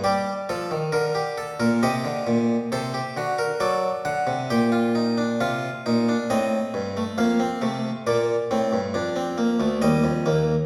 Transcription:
<<
  \new Staff \with { instrumentName = "Harpsichord" } { \time 3/4 \key c \minor \tempo 4 = 68 << { d''2 ees''4 | c''4 d''8 fis''8 g''4 | f''4 ees''4 f''4 | d''2 ees''4 | } \\ { g'8 a'8 bes'16 g'16 a'16 bes'16 g'4 | a'16 g'16 fis'16 bes'16 a'4 g'16 f'16 ees'16 d'16 | f'8 ees'16 d'16 c'8. a16 bes16 c'16 a8 | bes8 c'8 d'16 c'16 bes16 a16 g8 bes8 | } >> }
  \new Staff \with { instrumentName = "Harpsichord" } { \clef bass \time 3/4 \key c \minor g8 f16 ees16 d8. bes,16 c16 d16 bes,8 | c8 d8 fis8 d16 c16 bes,4 | c8 bes,8 a,8 g,8 f,8 c8 | bes,8 a,16 g,16 f,8. d,16 ees,16 f,16 ees,8 | }
>>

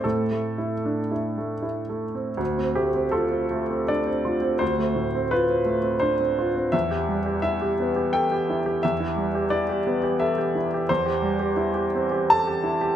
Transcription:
\new Staff \with { instrumentName = "Grand piano" } { \time 3/4 \key d \dorian \tempo 4 = 85 << { a'2 r4 | r8 g'8 a'4 d''4 | c''4 b'4 c''4 | e''4 e''4 g''4 |
e''4 d''4 e''8 r8 | c''2 a''4 | } \\ { \tuplet 3/2 { <a, c'>8 a8 e'8 d'8 e'8 a8 e'8 a8 c'8 } | d,16 c'16 a16 c'16 f'16 c'16 a16 c'16 d'16 c'16 f'16 c'16 | d,16 a16 a,16 c'16 f'16 c'16 a16 c'16 d'16 c'16 f'16 c'16 | e,16 g'16 g16 g'16 e'16 g'16 b16 g'16 a'16 g'16 e'16 g'16 |
e,16 e'16 g16 g'16 e'16 g'16 b16 g'16 a'16 g'16 e'16 g'16 | e,16 g'16 g16 g'16 e'16 g'16 c'16 g'16 a'16 g'16 e'16 g'16 | } >> }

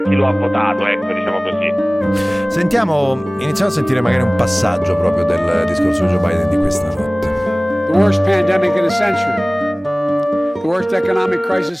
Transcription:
<<
  \new Staff \with { instrumentName = "Clarinet" } { \time 4/4 \key g \minor \tempo 4 = 62 c''4 ees''8 d''8 c''8 r8 g'4 | \tuplet 3/2 { c''4 d''8~ d''8 ees''4 } d''4 c''4 | d''4 f''8 ees''8 d''8 r8 bes'4 | }
  \new Staff \with { instrumentName = "Nylon-string guitar" } { \time 4/4 \key g \minor g,16 ees'16 a16 a'16 a16 a'16 a16 ees'16 g,16 a16 ees'16 a'16 a16 a'16 a16 ees'16 | fis,16 d'16 a16 a'16 a16 a'16 a16 d'16 fis,16 a16 d'16 a'16 a16 a'16 a16 d'16 | g,16 d'16 bes16 bes'16 bes16 bes'16 bes16 d'16 d16 d'16 bes16 bes'16 bes16 bes'16 bes16 d'16 | }
>>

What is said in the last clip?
chi lo ha votato, ecco, diciamo così. Sentiamo, iniziamo a sentire magari un passaggio proprio del discorso di Joe Biden di questa notte. The worst pandemic in a century. The worst economic crisis